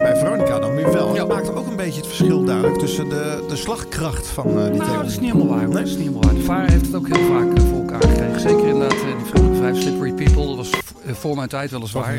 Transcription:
Already playing: upright piano C#3 F3 C4 D#5
0.40 upright piano C#5
0.85 upright piano F3 G#3 D#4 C5
1.30 upright piano A#4
2.20 upright piano F#3 C#4 F#4
2.64 upright piano A#4
4.44 upright piano F3 G#3 D#4
5.34 upright piano D3 F#3 C#4
6.23 upright piano C#3 F3 C4, kick, closed hi-hat
6.69 kick, shaker
7.12 upright piano F3 F4, cross-stick, closed hi-hat
7.57 kick, shaker
8.01 upright piano F3 G#3 A#3 D#4 A#4, kick, closed hi-hat
8.46 upright piano G#3 G#4, shaker
8.90 cross-stick, closed hi-hat
9.35 upright piano F#3 C#4 F#4, kick, shaker
9.81 closed hi-hat
10.27 kick, shaker
10.72 cross-stick, closed hi-hat

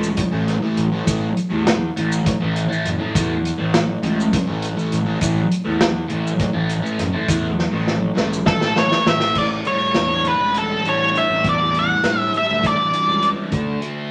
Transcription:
Already playing: picked electric bass C#2
0.03 maracas
0.17 muted distorted electric guitar stroke, kick, closed hi-hat
0.32 picked electric bass A1, distorted electric guitar A2 E3 A3
0.48 snare, closed hi-hat
0.62 distorted electric guitar A2 E3 A3
0.77 picked electric bass A1, closed hi-hat
0.92 distorted electric guitar A2 E3 A3
1.06 picked electric bass A1, distorted electric guitar A2 E3 A3, kick, closed hi-hat, maracas
1.37 closed hi-hat, maracas
1.50 picked electric bass E2, distorted electric guitar A2 E3 A3
1.67 snare, closed hi-hat
1.96 picked electric bass A1, distorted electric guitar A2 E3 A3, closed hi-hat
2.12 maracas
2.26 muted distorted electric guitar stroke, kick, closed hi-hat
2.41 picked electric bass A1, distorted electric guitar A2 E3 A3
2.56 closed hi-hat, maracas
2.69 distorted electric guitar A2 E3 A3, maracas
2.85 picked electric bass F#1, closed hi-hat, maracas
2.98 distorted electric guitar A2 E3 A3
3.13 picked electric bass E2, distorted electric guitar A2 E3 A3, kick, closed hi-hat, maracas
3.45 closed hi-hat, maracas
3.58 picked electric bass A1, distorted electric guitar A2 E3 A3
3.74 snare, closed hi-hat
4.02 picked electric bass C#2, distorted electric guitar A2 E3 A3, closed hi-hat
4.20 maracas
4.33 muted distorted electric guitar stroke, kick, snare, closed hi-hat
4.47 picked electric bass A1, distorted electric guitar A2 E3 A3
4.62 closed hi-hat, maracas
4.76 distorted electric guitar A2 E3 A3, maracas
4.92 picked electric bass A1, closed hi-hat, maracas
5.06 distorted electric guitar A2 E3 A3
5.19 picked electric bass A1, distorted electric guitar A2 E3 A3, kick, closed hi-hat, maracas
5.52 closed hi-hat, maracas
5.65 picked electric bass E2, distorted electric guitar A2 E3 A3
5.81 snare, closed hi-hat
6.08 picked electric bass A1, distorted electric guitar A2 E3 A3, closed hi-hat
6.27 maracas
6.40 muted distorted electric guitar stroke, kick, snare, closed hi-hat
6.53 picked electric bass A1, distorted electric guitar A2 E3 A3
6.69 closed hi-hat, maracas
6.82 distorted electric guitar A2 E3 A3
6.86 maracas
6.99 picked electric bass F#1, snare, closed hi-hat
7.13 distorted electric guitar A2 E3 A3
7.28 picked electric bass E2, distorted electric guitar A2 E3 A3, kick, closed hi-hat, maracas
7.59 snare
7.71 picked electric bass A1, distorted electric guitar A2 E3 A3
7.87 snare
8.15 picked electric bass C#2, distorted electric guitar A2 E3 A3, snare
8.33 maracas
8.46 lead electric guitar A4, muted distorted electric guitar stroke, kick, snare
8.58 distorted electric guitar A2 E3 A3, snare
8.63 picked electric bass A1
8.76 lead electric guitar C#5, snare
8.89 distorted electric guitar A2 E3 A3, snare
9.07 picked electric bass A1, lead electric guitar E5, snare
9.18 distorted electric guitar A2 E3 A3, snare
9.34 picked electric bass A1, distorted electric guitar A2, lead electric guitar D5, kick, crash
9.65 distorted electric guitar G3, lead electric guitar C#5, closed hi-hat
9.94 picked electric bass E2, distorted electric guitar D4, snare, closed hi-hat
10.24 distorted electric guitar G3, lead electric guitar B4, closed hi-hat
10.41 picked electric bass C#2
10.54 distorted electric guitar E3, lead electric guitar A4, closed hi-hat
10.84 picked electric bass A1, distorted electric guitar G3, closed hi-hat
10.89 lead electric guitar C#5
11.13 distorted electric guitar D4, closed hi-hat
11.18 lead electric guitar E5
11.30 picked electric bass A1
11.42 picked electric bass E2, distorted electric guitar A2, kick, closed hi-hat
11.49 lead electric guitar D5
11.72 distorted electric guitar G3, closed hi-hat
11.79 lead electric guitar F#5
12.03 picked electric bass A2, distorted electric guitar D4, snare, closed hi-hat
12.20 lead electric guitar E5
12.33 distorted electric guitar G3, closed hi-hat
12.38 lead electric guitar E5
12.50 picked electric bass D2
12.62 distorted electric guitar E3, kick, closed hi-hat
12.67 lead electric guitar D5
12.91 distorted electric guitar G3, closed hi-hat
13.08 picked electric bass C#2
13.21 distorted electric guitar D4, closed hi-hat
13.51 picked electric bass D2, distorted electric guitar D3, kick, closed hi-hat
13.81 distorted electric guitar A3, closed hi-hat

